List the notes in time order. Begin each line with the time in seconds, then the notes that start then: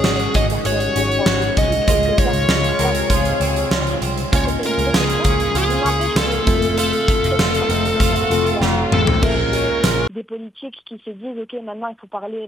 Already playing: D#3 G#3 C#4 D#4 F#4 G#4
0.04 G#1 F#4, snare
0.20 closed hi-hat
0.34 G#1 C#4 D#5, kick, closed hi-hat
0.50 closed hi-hat
0.65 G#1 F#4 C#5, closed hi-hat
0.80 closed hi-hat
0.96 G#1 C#4 D#4 F#4 G#4, closed hi-hat
1.11 closed hi-hat
1.26 G#1 F#4, snare
1.42 closed hi-hat
1.57 C2 C#4 D#5, kick, closed hi-hat
1.72 closed hi-hat
1.87 C#2 C3 G#3 F4 G#4, kick, closed hi-hat
2.03 closed hi-hat
2.18 G#3 C#5, kick, closed hi-hat
2.33 C#2, closed hi-hat
2.48 C#2 F4, snare
2.64 closed hi-hat
2.79 C#2 C4 A#4, closed hi-hat
2.95 closed hi-hat
3.10 C#2 F4 G#4, kick, closed hi-hat
3.25 closed hi-hat
3.40 C#2 C4, closed hi-hat
3.56 closed hi-hat
3.71 C#2 F4, snare
3.87 closed hi-hat
4.02 C2 C4, closed hi-hat
4.17 closed hi-hat
4.32 C#2 C#3 G#3 A#3 C#4 F4 C#5 G#5, kick, closed hi-hat
4.48 closed hi-hat
4.63 G#3 A#4, closed hi-hat
4.78 C#2, closed hi-hat
4.93 C#2 F4 G#4, snare, tambourine
5.10 closed hi-hat
5.24 C#2 C#4, kick, closed hi-hat
5.40 closed hi-hat
5.55 C#2 F4 G#4, closed hi-hat
5.70 closed hi-hat
5.85 C#2 C#4, closed hi-hat
6.01 closed hi-hat
6.16 C#2 F4 A4, snare, tambourine
6.32 closed hi-hat
6.46 F1 A3 C4 F4 A4 F5, kick, closed hi-hat
6.62 closed hi-hat
6.78 A3 F4 A4, closed hi-hat
6.93 closed hi-hat
7.08 A3, kick, closed hi-hat
7.23 F1, closed hi-hat
7.38 F1 F4, snare, tambourine
7.55 closed hi-hat
7.69 F1 C4 D#4, closed hi-hat
7.85 closed hi-hat
8.00 F1 F4, kick, closed hi-hat
8.16 F#4, closed hi-hat
8.30 F1 A3 C4 F4 A4, closed hi-hat
8.46 F4, closed hi-hat
8.61 F1 F4, snare
8.92 A1 C4 A4, mid tom
9.07 floor tom
9.22 A#1 G#3 A#3 C#4 F4 G#4 A#4 C#5 F5 A#5, kick, crash
9.53 C#4, closed hi-hat
9.84 A#1 F4, snare, closed hi-hat, tambourine